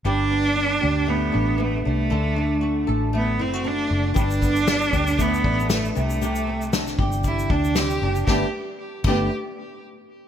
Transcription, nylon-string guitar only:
X:1
M:4/4
L:1/16
Q:"Swing 16ths" 1/4=117
K:G
V:1 name="Nylon-string guitar"
[G,,G]2 B,2 D2 G2 A,2 D2 B,2 D2 | [D,A]2 D2 F2 A2 A,2 E F D2 F2 | [G,,G]2 B,2 D2 G2 A,2 D2 B,2 C,2 | [C,G]2 C2 D2 G2 G,2 D2 C2 D2 |
[G,,D,A,B,DG]2 z4 [G,,D,A,B,DG]2 z8 |]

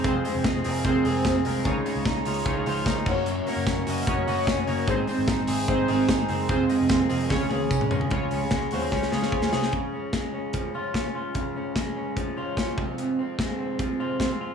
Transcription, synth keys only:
X:1
M:4/4
L:1/8
Q:1/4=148
K:Db
V:1 name="Synth keys"
[CFAc] [CFAc] [CFAe] [CFAB] [CFAc] [CFAc] [CFAc] [CFAB] | [EFAd] [EFAd] [EFAe] [EFAd] [EFAd] [EFAc] [EFAB] [DGBd]- | [DGBd] [DGBd] [DGBd] [DGBe] [DGBd] [DGBe] [DGBd] [DGBd] | [CEAc] [CEAc] [CEAc] [CEAc] [CEAc] [CEAB] [CEAc] [CEAc] |
[CFAc] [CFAe] [CFAB] [CFAe] [DFAd] [DFAd] [DFAd] [DFAd] | [FAd] [FAd] [FAd] [FAc] [FAd] [FAd] [FAd] [FAc] | z8 | z8 |
z8 |]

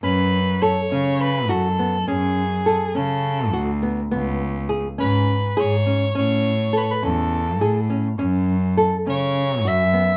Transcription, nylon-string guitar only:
X:1
M:7/8
L:1/8
Q:1/4=103
K:F#m
V:1 name="Nylon-string guitar"
C2 A C2 F B, | C2 A C2 F B, | B,2 G C2 G C | C2 A C2 G C |
C2 A C2 F B, |]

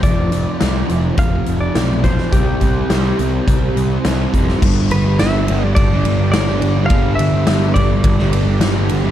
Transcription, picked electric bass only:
X:1
M:4/4
L:1/8
Q:1/4=105
K:Flyd
V:1 name="Picked electric bass" clef=bass
F,,,2 C,, F,,, F,,, F,,, B,,,2 | C,, C,, C,, C,, C,, C,, C,, F,,, | G,,, G,,, G,,, G,,, G,,, G,,, G,,, G,,, | G,,, G,,, G,,, G,,, G,,,2 G,,, G,,, |]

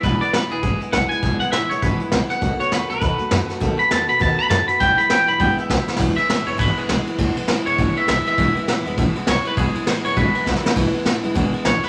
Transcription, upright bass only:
X:1
M:4/4
L:1/8
Q:"Swing" 1/4=201
K:E
V:1 name="Upright bass" clef=bass
E,,, z A,,, E,,, G,,, z B,,, z | E,,, z A,,, E,,, G,,, z B,,, z | B,,, z E,, B,,, D,, z F,, z | B,,, z E,, B,,, D,, z F,, z |
E,,, z A,,, E,,, G,,, z B,,, z | E,,, z A,,, E,,, G,,, z B,,, z | E,,, z A,,, E,,, G,,, z B,,, z | E,,, z A,,, E,,, G,,, z B,,, z |
E,,, z A,,, E,,, G,,, z B,,, z | E,,, z A,,, E,,, G,,, z ^A,,, z |]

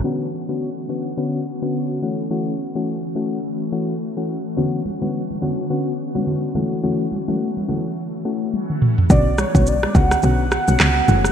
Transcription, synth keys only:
X:1
M:4/4
L:1/16
Q:"Swing 16ths" 1/4=106
K:Bm
V:1 name="Synth keys"
[D,B,CF]2 z [D,B,CF] z2 [D,B,CF]2 [D,B,CF]2 z [D,B,CF]3 [E,A,CF]2 | [E,A,CF]2 z [E,A,CF] z2 [E,A,CF]2 z2 [E,A,CF]2 z [E,A,CF] z2 | [D,B,CF]2 z [D,B,CF] z2 [D,B,CF]2 [D,B,CF]2 z [D,B,CF]3 [E,A,CF]2 | [E,A,CF]2 z [E,A,CF] z2 [E,A,CF]2 z2 [E,A,CF]2 z4 |
[D,B,CF]2 z [D,B,CF] z2 [D,B,CF]2 [D,B,CF]2 z [D,B,CF]3 [E,A,CF]2 |]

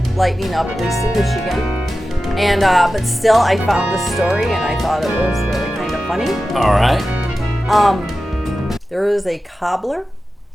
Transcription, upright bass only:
X:1
M:4/4
L:1/8
Q:"Swing" 1/4=164
K:Ebm
V:1 name="Upright bass" clef=bass
G,,,2 A,,, z B,,,2 C,, z | =C,,2 E,,2 F,,2 =C,2 | B,, z G,,2 A,,2 G,,2 | (3F,, E,, C,, E,,2 B,,,2 =D,,2 |
E,,2 D,,2 B,,,2 C,,2 | B,,,2 D,,2 E,, z _F,,2 |]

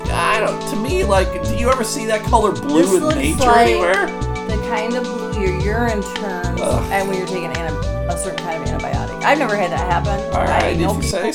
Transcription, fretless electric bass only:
X:1
M:4/4
L:1/16
Q:1/4=108
K:Bm
V:1 name="Fretless electric bass" clef=bass
A,,, z6 C,,2 E,,, A,, C,, z4 | B,,, z6 D,,2 F,,, z4 B,,, z | B,,, z6 D,,2 F,,, z4 B,,, z | E,,, z6 G,,,2 B,,, z4 E,,, z |
A,,, z6 C,,2 z E,,,3 E,,2 C,, |]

